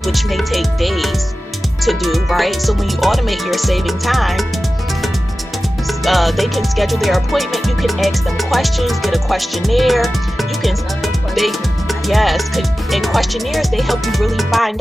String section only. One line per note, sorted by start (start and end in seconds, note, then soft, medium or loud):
0.00 2.60 D3 medium
0.00 2.60 A3 medium
0.00 2.60 E4 medium
2.64 10.60 E3 medium
2.64 10.60 B3 medium
2.64 14.59 E4 medium
10.64 14.59 D3 medium
10.64 14.59 A3 medium